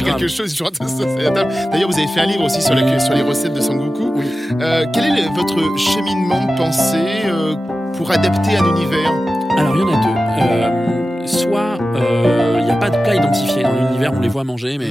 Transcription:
Already playing: C2 G4 C5
0.80 C3
1.02 C5
1.26 G3 E4 G4 D5
1.42 E5
1.56 F5
1.72 G3 E4 G4 G5
1.94 A5
2.18 G3 E4 G4 G5
2.41 F5
2.54 D5
2.65 C3 E5
2.82 D5
2.97 F5
3.12 A3 D4 F4 D5
3.59 A3 D4 F4
4.03 A3 D4 F4
4.50 B2
4.72 E5
4.94 G3 D4 G4 F5
5.10 G5
5.26 A5
5.40 G3 D4 G4 B5
5.63 C6
5.86 G3 D4 G4 B5
6.08 A5
6.31 C3 G5
6.49 E5
6.62 G5
6.78 G3 C4 G4 E5
7.23 G3 C4 G4
7.69 G3 C4 G4
8.14 G2 E5
8.24 F5
8.36 A5
8.48 G5
8.59 G3 C4 A#4 D6
8.93 C6
9.05 G3 C4 A#4 A#5
9.27 A5
9.50 G3 C4 A#4 A#5
9.60 C6
9.71 D6
9.82 C6
9.93 A2 A5
10.05 G5
10.16 F5
10.28 A5
10.41 F3 C4 C5 G5
10.51 E5
10.62 F5
10.87 F3 C4 C5
11.33 F3 C4 C5
11.79 A#2
12.01 C5
12.24 F3 D4 A#4 D5
12.39 E5
12.55 F5
12.70 A#2 G5
12.81 E5
12.93 D5
13.05 E5
13.17 G3 D4 G4 F5
13.32 E5
13.49 D5
13.64 C3 C4 G4 E5
14.12 G2

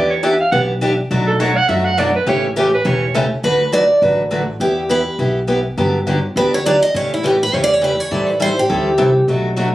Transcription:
Already playing: E2 E3 B3 D4 G4
0.10 C#5
0.23 E3 B3 D4 G4 E5
0.41 F5
0.52 B1 E3 B3 D4 G4 F#5
0.81 E3 B3 D4 G4
1.11 B1 B2 F#3 A3 D4 F#4
1.27 A4
1.40 B2 F#3 A3 D4 F#4 C#5
1.57 F#5
1.68 F#2 B2 F#3 A3 D4 F#4 E5
1.85 F#5
1.98 B2 F#3 A3 D4 F#4 D5
2.16 B4
2.26 A1 C#3 E3 A3 C#4 G4 C#5
2.46 E4
2.56 C#3 E3 A3 C#4 G4
2.74 B4
2.85 E1 C#3 E3 A3 C#4 G4 C#5
3.15 C#3 E3 A3 C#4 G4
3.43 D2 D3 F#3 A3 D4 F#4 B4
3.72 D3 F#3 A3 D4 F#4 B4 D5
4.02 A1 D3 F#3 A3 D4 F#4 B4
4.31 D3 F#3 A3 D4 F#4 B4
4.60 E2 E3 B3 E4 G4
4.89 E3 B3 E4 G4 B4
5.19 B1 E3 B3 E4 G4
5.47 E3 B3 E4 G4
5.77 G2 D3 F#3 B3 D4 G4
6.07 D3 F#3 B3 D4 G4
6.36 D2 D3 F#3 B3 D4 G4 B4
6.54 C#5
6.66 D3 F#3 B3 D4 G4 D5
6.83 D#5
6.94 A2 C#3 E3 A3 C#4 G4 C#5
7.14 E4
7.23 C#3 E3 A3 C#4 G4
7.43 B4
7.53 E2 C#3 E3 A3 C#4 G4 C#5
7.64 D5
7.73 C#5
7.81 C#3 E3 A3 C#4 G4 B4
8.00 C#5
8.11 A2 E3 G3 C4 E4 A4 D5
8.30 B4
8.40 E3 G3 C4 E4 A4 C5
8.59 G4
8.69 D2 E3 G3 C4 E4 A4
8.98 C2 E3 G3 C4 E4 A4
9.28 B1 B2 F#3 A3 D4 F#4
9.56 B2 F#3 A3 D4 F#4

